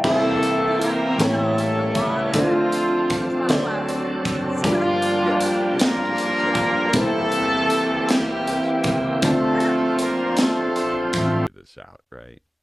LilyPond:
<<
  \new Staff \with { instrumentName = "Grand piano" } { \time 6/8 \key c \mixolydian \tempo 4. = 52 << { g''16 r2 r8. | r2. | r2. | r2. |
r2. | } \\ { <bes e' g' c'' e''>4. <bes e' g' a' cis''>4. | <d' e' f' a' c'' d''>4. <d' fis' a' c'' d''>4. | <d' f' g' bes' d''>2. | <bes c' e' g' c''>2. |
<c' d' f' c'' a''>2. | } >> }
  \new Staff \with { instrumentName = "Grand piano" } { \clef bass \time 6/8 \key c \mixolydian c4. a,4. | d4. d4. | g,4. r4. | c4. r4. |
d4. r4. | }
  \new Staff \with { instrumentName = "Horn section" } { \time 6/8 \key c \mixolydian << { <a a'>4 <bes bes'>8 <a a'>4 <a a'>8 | <f f'>4. r4. | <f f'>4 <g g'>8 <bes bes'>4. | <a a'>4. <g g'>4 r8 |
<a a'>4 <bes bes'>8 <a a'>4 <a a'>8 | } \\ { e'4. <cis' e'>4. | <a c'>4. r4. | <bes d'>4. <d' f'>4. | e'4. <bes e'>4. |
<c' f'>4. <c' f'>4. | } >> }
  \new Staff \with { instrumentName = "Tonewheel organ" } { \time 6/8 \key c \mixolydian <e bes c' g'>4. <g bes c' cis' a'>4. | <f c' d' a'>4. r4. | <f bes d' g'>2. | <e bes c' g'>2. |
<f c' d' c''>2. | }
  \new Staff \with { instrumentName = "Fingered electric bass" } { \clef bass \time 6/8 \key c \mixolydian c,4. a,,4 cis,8 | d,4. d,4 fis,,8 | g,,2~ g,,8 b,,8 | c,2~ c,8 des,8 |
d,2~ d,8 a,,8 | }
  \new DrumStaff \with { instrumentName = "Drums" } \drummode { \time 6/8 <cymc bd>8 hh8 hh8 <hh sn>8 hh8 <hh bd>8 | <hh bd>8 hh8 <hh bd>8 <hh sn>8 hh8 <hh bd>8 | <hh bd>8 hh8 hh8 <hh sn>8 hh8 <hh bd>8 | <hh bd>8 hh8 hh8 <hh sn>8 hh8 <hh bd>8 |
<hh bd>8 hh8 hh8 <hh sn>8 hh8 <hh bd>8 | }
>>